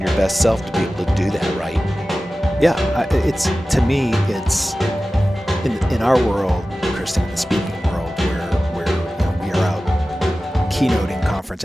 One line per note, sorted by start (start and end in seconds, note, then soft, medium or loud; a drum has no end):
0.05 0.27 C2 medium
0.05 0.27 F3 medium
0.05 0.28 B3 medium
0.05 0.27 D4 medium
0.05 0.27 G4 medium
0.05 0.19 B4 medium
0.05 0.19 D5 medium
0.05 0.27 D5 medium
0.05 0.19 G5 medium
0.05 snare loud
0.05 hi-hat pedal loud
0.27 0.39 F3 soft
0.27 0.39 B3 soft
0.27 0.39 D4 medium
0.27 0.40 G4 medium
0.27 0.35 B4 medium
0.27 0.38 B4 medium
0.27 0.35 D5 medium
0.27 0.35 G5 medium
0.27 muted upright bass stroke medium
0.27 snare soft
0.39 0.61 B1 medium
0.39 0.61 G2 medium
0.39 0.61 D3 medium
0.39 0.62 F3 medium
0.39 0.61 B3 medium
0.39 0.61 D4 medium
0.39 0.60 G4 medium
0.39 1.38 B4 medium
0.39 0.53 B4 medium
0.39 0.53 D5 medium
0.39 0.53 G5 loud
0.39 kick loud
0.39 snare soft
0.51 snare soft
0.61 0.72 F3 soft
0.61 0.73 B3 soft
0.61 0.74 D4 medium
0.61 0.74 G4 medium
0.61 0.69 B4 medium
0.61 0.69 D5 medium
0.61 0.69 G5 medium
0.61 muted upright bass stroke medium
0.61 snare soft
0.73 0.94 A1 medium
0.73 0.93 G4 medium
0.73 0.86 B4 medium
0.73 0.87 D5 medium
0.73 0.87 G5 medium
0.73 snare loud
0.73 hi-hat pedal medium
0.94 1.06 F3 soft
0.94 1.07 B3 medium
0.94 1.07 D4 medium
0.94 1.07 G4 medium
0.94 1.03 B4 medium
0.94 1.03 D5 medium
0.94 1.03 G5 loud
0.94 muted upright bass stroke medium
0.94 snare soft
1.07 1.29 G1 medium
1.07 1.29 G2 medium
1.07 1.29 D3 medium
1.07 1.29 F3 loud
1.07 1.29 B3 medium
1.07 1.29 D4 loud
1.07 1.28 G4 medium
1.07 1.20 B4 loud
1.07 1.21 D5 loud
1.07 1.21 G5 loud
1.07 kick loud
1.07 snare soft
1.29 1.40 F3 soft
1.29 1.41 B3 medium
1.29 1.41 D4 medium
1.29 1.42 G4 medium
1.29 1.36 B4 medium
1.29 1.37 D5 medium
1.29 1.37 G5 loud
1.29 muted upright bass stroke medium
1.29 snare soft
1.41 1.62 F1 medium
1.41 1.63 F3 medium
1.41 1.63 B3 medium
1.41 1.62 D4 medium
1.41 1.61 G4 medium
1.41 1.54 B4 medium
1.41 1.55 D5 medium
1.41 1.55 G5 loud
1.41 snare loud
1.41 hi-hat pedal loud
1.62 1.74 F3 medium
1.62 1.74 B3 medium
1.62 1.75 D4 medium
1.62 1.75 G4 medium
1.62 1.70 B4 medium
1.62 1.71 D5 medium
1.62 1.71 G5 loud
1.62 muted upright bass stroke soft
1.62 snare soft
1.74 1.96 G1 medium
1.74 1.96 G2 medium
1.74 1.97 D3 medium
1.74 1.97 F3 medium
1.74 1.97 B3 medium
1.74 1.96 D4 medium
1.74 1.97 G4 loud
1.74 1.95 G4 medium
1.74 1.88 B4 medium
1.74 1.88 D5 medium
1.74 1.89 G5 loud
1.74 kick loud
1.74 snare soft
1.86 snare soft
1.96 2.07 F3 soft
1.96 2.08 B3 soft
1.96 2.09 D4 medium
1.96 2.09 G4 medium
1.96 2.10 A4 medium
1.96 2.04 B4 medium
1.96 2.04 D5 medium
1.96 2.05 G5 medium
1.96 muted upright bass stroke medium
1.96 snare soft
2.08 2.29 A1 medium
2.08 2.30 F3 medium
2.08 2.31 B3 medium
2.08 2.30 D4 medium
2.08 2.29 G4 medium
2.08 2.22 B4 medium
2.08 2.30 B4 medium
2.08 2.22 D5 medium
2.08 2.23 G5 medium
2.08 snare loud
2.08 hi-hat pedal medium
2.30 2.43 F3 soft
2.30 2.43 B3 soft
2.30 2.43 D4 soft
2.30 2.43 G4 medium
2.30 2.38 B4 medium
2.30 2.63 D5 loud
2.30 2.38 D5 medium
2.30 2.39 G5 medium
2.30 muted upright bass stroke soft
2.30 snare soft
2.43 2.64 B1 medium
2.43 2.64 G2 medium
2.43 2.65 D3 medium
2.43 2.65 F3 medium
2.43 2.65 B3 medium
2.43 2.64 D4 medium
2.43 2.63 G4 medium
2.43 2.56 B4 loud
2.43 2.56 D5 medium
2.43 2.57 G5 loud
2.43 kick loud
2.43 snare soft
2.64 2.75 F3 soft
2.64 2.76 B3 soft
2.64 2.77 D4 medium
2.64 2.77 G4 medium
2.64 2.72 B4 medium
2.64 2.72 D5 medium
2.64 2.77 E5 medium
2.64 2.73 G5 medium
2.64 muted upright bass stroke medium
2.64 snare soft
2.71 snare soft
2.76 2.98 C2 loud
2.76 2.98 F3 medium
2.76 2.98 B3 medium
2.76 2.97 D4 medium
2.76 2.96 G4 medium
2.76 2.90 B4 medium
2.76 2.98 D5 loud
2.76 2.90 D5 medium
2.76 2.91 G5 medium
2.76 snare loud
2.76 hi-hat pedal loud
2.97 3.09 F3 soft
2.97 3.10 B3 soft
2.97 3.10 D4 medium
2.97 3.10 G4 medium
2.97 3.06 B4 medium
2.97 3.10 B4 medium
2.97 3.06 D5 medium
2.97 3.06 G5 medium
2.97 muted upright bass stroke medium
2.97 snare soft
3.10 3.32 D2 medium
3.10 3.32 G2 medium
3.10 3.32 D3 medium
3.10 3.32 F3 medium
3.10 3.31 B3 medium
3.10 3.31 D4 medium
3.10 3.30 G4 medium
3.10 3.23 B4 medium
3.10 4.09 B4 medium
3.10 3.24 D5 medium
3.10 3.24 G5 loud
3.10 kick loud
3.10 snare soft
3.22 snare soft
3.31 3.42 F3 soft
3.31 3.43 B3 soft
3.31 3.44 D4 soft
3.31 3.44 G4 medium
3.31 3.39 B4 medium
3.31 3.40 D5 medium
3.31 3.40 G5 medium
3.31 snare soft
3.44 3.65 E2 medium
3.44 3.66 F3 medium
3.44 3.65 B3 medium
3.44 3.65 D4 medium
3.44 3.64 G4 medium
3.44 3.57 B4 medium
3.44 3.57 D5 medium
3.44 3.58 G5 medium
3.44 snare loud
3.44 hi-hat pedal medium
3.65 3.77 F3 soft
3.65 3.77 B3 soft
3.65 3.77 D4 medium
3.65 3.78 G4 medium
3.65 3.73 B4 medium
3.65 3.73 D5 medium
3.65 3.74 G5 loud
3.65 muted upright bass stroke medium
3.65 snare soft
3.77 3.98 F2 medium
3.77 3.99 G2 medium
3.77 4.00 D3 medium
3.77 4.00 F3 medium
3.77 3.99 B3 medium
3.77 3.98 D4 loud
3.77 3.98 G4 medium
3.77 3.91 B4 loud
3.77 3.91 D5 medium
3.77 3.92 G5 loud
3.77 kick loud
3.77 snare soft
3.99 4.10 F3 soft
3.99 4.11 B3 medium
3.99 4.12 D4 medium
3.99 4.12 G4 medium
3.99 4.07 B4 medium
3.99 4.07 D5 medium
3.99 4.08 G5 loud
3.99 muted upright bass stroke medium
3.99 snare soft
4.11 4.33 G2 loud
4.11 4.33 F3 medium
4.11 4.33 B3 medium
4.11 4.32 D4 medium
4.11 4.32 G4 medium
4.11 4.25 B4 medium
4.11 4.25 D5 medium
4.11 4.26 G5 medium
4.11 snare loud
4.11 hi-hat pedal loud
4.33 4.46 F3 soft
4.33 4.46 B3 medium
4.33 4.46 D4 soft
4.33 4.46 G4 medium
4.33 4.41 B4 medium
4.33 4.41 D5 medium
4.33 4.42 G5 medium
4.33 4.67 A#5 loud
4.33 muted upright bass stroke medium
4.33 snare soft
4.45 4.67 C3 medium
4.45 4.68 G3 medium
4.45 4.68 A#3 medium
4.45 4.67 E4 medium
4.45 4.66 G4 medium
4.45 4.58 C5 medium
4.45 4.59 E5 medium
4.45 4.59 G5 loud
4.45 kick loud
4.45 snare soft
4.57 snare soft
4.67 4.79 A#3 soft
4.67 4.79 E4 medium
4.67 4.80 G4 soft
4.67 4.75 C5 medium
4.67 4.75 E5 medium
4.67 4.79 G5 medium
4.67 4.75 G5 medium
4.67 muted upright bass stroke medium
4.67 snare soft
4.74 snare soft
4.79 5.01 A2 medium
4.79 5.01 G3 medium
4.79 4.99 G4 medium
4.79 4.92 C5 medium
4.79 5.01 D5 medium
4.79 4.93 E5 medium
4.79 4.93 G5 medium
4.79 snare loud
4.79 hi-hat pedal medium
5.00 5.12 A#3 soft
5.00 5.13 E4 soft
5.00 5.13 G4 soft
5.00 5.08 C5 medium
5.00 5.13 C5 medium
5.00 5.08 E5 medium
5.00 5.09 G5 medium
5.00 muted upright bass stroke medium
5.00 snare soft
5.12 5.35 G2 medium
5.12 5.34 C3 medium
5.12 5.35 G3 medium
5.12 5.35 A#3 medium
5.12 5.34 E4 medium
5.12 5.33 G4 medium
5.12 5.26 C5 medium
5.12 5.34 D5 medium
5.12 5.26 E5 medium
5.12 5.27 G5 loud
5.12 kick loud
5.12 snare soft
5.34 5.46 A#3 soft
5.34 5.47 E4 medium
5.34 5.47 G4 soft
5.34 5.42 C5 medium
5.34 5.47 C5 medium
5.34 5.42 E5 medium
5.34 5.43 G5 medium
5.34 muted upright bass stroke medium
5.34 snare soft
5.46 5.68 F2 medium
5.46 5.68 G3 medium
5.46 5.69 A#3 medium
5.46 5.68 E4 medium
5.46 5.67 G4 medium
5.46 5.68 A#4 medium
5.46 5.60 C5 medium
5.46 5.60 E5 medium
5.46 5.61 G5 medium
5.46 snare loud
5.46 hi-hat pedal medium
5.67 5.80 A#3 soft
5.67 5.80 E4 medium
5.67 5.80 G4 medium
5.67 5.81 G4 medium
5.67 5.76 C5 medium
5.67 5.76 E5 medium
5.67 5.76 G5 medium
5.67 muted upright bass stroke medium
5.67 snare soft
5.80 6.02 E2 medium
5.80 6.02 C3 medium
5.80 6.03 G3 medium
5.80 6.03 A#3 medium
5.80 6.02 E4 medium
5.80 6.01 G4 medium
5.80 6.02 A#4 medium
5.80 5.94 C5 medium
5.80 5.94 E5 medium
5.80 5.94 G5 loud
5.80 kick loud
5.80 snare soft
5.92 snare soft
6.02 6.15 A#3 soft
6.02 6.15 E4 soft
6.02 6.14 G4 loud
6.02 6.15 G4 soft
6.02 6.10 C5 medium
6.02 6.10 E5 medium
6.02 6.11 G5 medium
6.02 muted upright bass stroke medium
6.02 snare soft
6.14 6.36 C2 medium
6.14 6.37 A#3 medium
6.14 6.35 D4 loud
6.14 6.36 E4 medium
6.14 6.35 G4 medium
6.14 6.28 C5 medium
6.14 6.28 E5 medium
6.14 6.28 G5 medium
6.14 snare loud
6.14 hi-hat pedal medium
6.35 6.47 A#3 soft
6.35 6.48 E4 soft
6.35 6.48 G4 medium
6.35 6.43 C5 medium
6.35 6.44 E5 medium
6.35 6.44 G5 medium
6.35 snare soft
6.48 6.69 A1 medium
6.48 6.70 C3 medium
6.48 6.70 G3 medium
6.48 6.70 A#3 medium
6.48 6.69 D4 medium
6.48 6.69 E4 medium
6.48 6.68 G4 medium
6.48 6.61 C5 loud
6.48 6.62 E5 medium
6.48 6.62 G5 loud
6.48 kick loud
6.48 snare soft
6.69 6.82 A#3 soft
6.69 6.83 E4 soft
6.69 6.82 G4 medium
6.69 6.82 G4 loud
6.69 6.77 C5 medium
6.69 6.78 E5 medium
6.69 6.78 G5 medium
6.69 muted upright bass stroke medium
6.69 snare soft
6.77 snare soft
6.82 7.03 A#1 loud
6.82 7.04 G3 medium
6.82 7.04 A#3 medium
6.82 7.02 G4 medium
6.82 6.95 C5 medium
6.82 6.95 E5 medium
6.82 6.96 G5 medium
6.82 snare loud
6.82 hi-hat pedal loud
7.03 7.17 A#3 soft
7.03 7.17 E4 soft
7.03 7.16 G4 medium
7.03 7.11 C5 medium
7.03 7.12 E5 medium
7.03 7.16 E5 loud
7.03 7.12 G5 medium
7.03 snare soft
7.16 7.37 G1 medium
7.16 7.38 G2 medium
7.16 7.38 D3 medium
7.16 7.38 F3 medium
7.16 7.38 B3 medium
7.16 7.37 F4 medium
7.16 7.37 G4 medium
7.16 7.29 B4 medium
7.16 7.37 B4 loud
7.16 7.29 D5 medium
7.16 7.30 G5 loud
7.16 kick loud
7.16 snare soft
7.27 snare soft
7.37 7.49 F3 soft
7.37 7.50 B3 soft
7.37 7.50 F4 medium
7.37 7.50 G4 medium
7.37 7.45 B4 medium
7.37 7.46 D5 medium
7.37 7.49 E5 loud
7.37 7.46 G5 medium
7.37 muted upright bass stroke soft
7.37 snare soft
7.50 7.71 A1 medium
7.50 7.72 F3 medium
7.50 7.72 B3 medium
7.50 7.70 G4 medium
7.50 7.63 B4 medium
7.50 7.63 D5 medium
7.50 7.71 E5 loud
7.50 7.64 G5 medium
7.50 snare loud
7.50 hi-hat pedal medium
7.71 7.83 F3 soft
7.71 7.84 B3 soft
7.71 7.84 F4 soft
7.71 7.84 G4 soft
7.71 7.83 B4 medium
7.71 7.79 B4 medium
7.71 7.79 D5 medium
7.71 7.80 G5 medium
7.71 muted upright bass stroke medium
7.71 snare soft
7.84 8.05 B1 medium
7.84 8.06 G2 medium
7.84 8.06 D3 medium
7.84 8.06 F3 medium
7.84 8.05 B3 medium
7.84 8.05 F4 medium
7.84 8.04 G4 medium
7.84 7.97 B4 medium
7.84 7.97 D5 medium
7.84 8.04 E5 medium
7.84 7.98 G5 loud
7.84 kick loud
7.84 snare soft
8.05 8.16 F3 soft
8.05 8.17 B3 soft
8.05 8.17 F4 medium
8.05 8.18 G4 medium
8.05 8.13 B4 medium
8.05 8.13 D5 medium
8.05 8.17 E5 loud
8.05 8.13 G5 medium
8.05 muted upright bass stroke medium
8.05 snare soft
8.17 8.39 C2 loud
8.17 8.39 F3 medium
8.17 8.39 B3 medium
8.17 8.37 G4 medium
8.17 8.38 B4 medium
8.17 8.30 B4 medium
8.17 8.31 D5 medium
8.17 8.31 G5 medium
8.17 snare loud
8.17 hi-hat pedal medium
8.39 8.51 F3 soft
8.39 8.51 B3 soft
8.39 8.51 F4 soft
8.39 8.51 G4 medium
8.39 8.46 B4 medium
8.39 8.47 D5 medium
8.39 8.52 E5 medium
8.39 8.47 G5 medium
8.39 snare soft
8.51 8.73 D2 medium
8.51 8.73 G2 medium
8.51 8.73 D3 medium
8.51 8.73 F3 medium
8.51 8.73 B3 medium
8.51 8.72 F4 medium
8.51 8.71 G4 medium
8.51 8.64 B4 loud
8.51 8.65 D5 medium
8.51 9.18 D5 loud
8.51 8.65 G5 loud
8.51 kick loud
8.51 snare soft
8.63 snare soft
8.73 8.84 F3 soft
8.73 8.85 B3 soft
8.73 8.86 F4 medium
8.73 8.85 G4 medium
8.73 8.80 B4 medium
8.73 8.81 D5 medium
8.73 8.81 G5 medium
8.73 muted upright bass stroke medium
8.73 snare soft
8.85 9.06 E2 medium
8.85 9.07 F3 medium
8.85 9.06 F4 medium
8.85 9.05 G4 medium
8.85 8.98 B4 medium
8.85 8.98 D5 medium
8.85 8.99 G5 medium
8.85 snare loud
8.85 hi-hat pedal medium
9.06 9.19 F3 soft
9.06 9.19 B3 soft
9.06 9.20 F4 medium
9.06 9.19 G4 medium
9.06 9.14 B4 medium
9.06 9.14 D5 medium
9.06 9.15 G5 loud
9.06 snare soft
9.19 9.40 F2 medium
9.19 9.41 G2 medium
9.19 9.41 D3 medium
9.19 9.41 F3 medium
9.19 9.41 B3 medium
9.19 9.40 F4 medium
9.19 9.39 G4 loud
9.19 9.32 B4 loud
9.19 9.32 D5 loud
9.19 9.33 G5 loud
9.19 kick loud
9.19 snare soft
9.40 9.52 F3 soft
9.40 9.52 B3 medium
9.40 9.53 F4 medium
9.40 9.53 G4 medium
9.40 9.48 B4 loud
9.40 9.48 D5 medium
9.40 9.49 G5 loud
9.40 muted upright bass stroke medium
9.40 snare soft
9.52 9.74 G2 loud
9.52 9.74 F4 medium
9.52 9.74 G4 medium
9.52 9.66 B4 medium
9.52 9.66 D5 medium
9.52 9.67 G5 loud
9.52 snare loud
9.52 hi-hat pedal medium
9.74 9.87 F3 soft
9.74 9.87 B3 soft
9.74 9.87 F4 medium
9.74 9.87 G4 medium
9.74 9.82 B4 medium
9.74 9.82 D5 medium
9.74 9.82 G5 medium
9.74 muted upright bass stroke medium
9.74 snare soft
9.85 10.08 D2 medium
9.85 10.08 D3 medium
9.85 10.08 F#3 medium
9.85 10.08 C4 medium
9.85 10.07 D4 medium
9.85 9.99 A4 loud
9.85 10.06 A4 medium
9.85 10.00 D5 loud
9.85 10.00 F#5 loud
9.85 kick loud
9.85 snare soft
9.99 snare soft
10.07 10.20 C4 medium
10.07 10.20 D4 medium
10.07 10.15 A4 medium
10.07 10.20 A4 medium
10.07 10.16 D5 medium
10.07 10.16 F#5 medium
10.07 snare soft
10.19 10.42 E2 loud
10.19 10.42 F#3 medium
10.19 10.42 C4 medium
10.19 10.41 D4 medium
10.19 10.33 A4 medium
10.19 10.40 A4 medium
10.19 10.33 D5 medium
10.19 10.34 F#5 medium
10.19 snare loud
10.19 hi-hat pedal medium
10.40 10.54 C4 soft
10.40 10.54 D4 soft
10.40 10.49 A4 loud
10.40 10.54 A4 medium
10.40 10.49 D5 medium
10.40 10.50 F#5 loud
10.40 muted upright bass stroke medium
10.40 snare soft
10.53 10.76 F#2 medium
10.53 10.76 D3 medium
10.53 10.76 F#3 medium
10.53 10.76 C4 medium
10.53 10.75 D4 loud
10.53 10.67 A4 loud
10.53 10.75 A4 medium
10.53 10.67 D5 loud
10.53 10.68 F#5 loud
10.53 kick loud
10.53 snare soft
10.75 10.87 C4 medium
10.75 10.88 D4 medium
10.75 10.83 A4 medium
10.75 10.88 A4 medium
10.75 10.83 D5 medium
10.75 10.84 F#5 loud
10.75 muted upright bass stroke medium
10.75 snare soft
10.87 11.09 D2 medium
10.87 11.09 F#3 medium
10.87 11.10 C4 medium
10.87 11.09 D4 medium
10.87 11.01 A4 medium
10.87 11.08 A4 medium
10.87 11.01 D5 medium
10.87 11.02 F#5 medium
10.87 snare loud
10.87 hi-hat pedal medium
11.09 11.21 C4 soft
11.09 11.21 D4 soft
11.09 11.17 A4 medium
11.09 11.22 A4 medium
11.09 11.17 D5 medium
11.09 11.22 E5 loud
11.09 11.17 F#5 medium
11.09 snare soft
11.21 11.39 A1 medium
11.21 11.39 D3 medium
11.21 11.39 F#3 medium
11.21 11.39 C4 medium
11.21 11.39 D4 medium
11.21 11.34 A4 medium
11.21 11.39 A4 loud
11.21 11.39 B4 medium
11.21 11.35 D5 medium
11.21 11.35 F#5 loud
11.21 kick loud
11.21 snare soft
11.33 snare soft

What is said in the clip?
your best self to be able to do that, right? Yeah, it's to me, it's in in our world, Kristen, in the speaking world, where where you know we are out keynoting conference